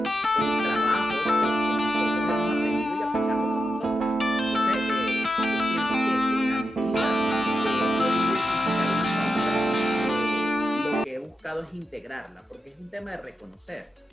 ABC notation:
X:1
M:4/4
L:1/16
Q:1/4=87
K:Am
V:1 name="Overdriven electric guitar"
G A D G A D G A D2 D6- | D6 z2 d c A c A G E G | E D C4 z2 [DG]2 [DG]2 [DG]2 [CE]2 | [CE]2 [CE]2 [G,C]2 [G,C]2 [G,C]2 D6 |]
V:2 name="Tine electric piano"
z2 [A,DFA]4 z [A,DFB] [A,DFA]3 [A,DFA]2 [A,DFA]3 | z2 [A,CEA]4 [A,CEA] [A,CEA]6- [A,CEA] z [A,CEA]- | [A,CEA]2 [A,CEA]4 z [A,CEG] [A,CEA]3 [A,CEA]2 [A,CEA]3 | z2 [F,A,DA]4 [A,DFA] [A,DFA]6- [A,DFA] z [A,DFG] |]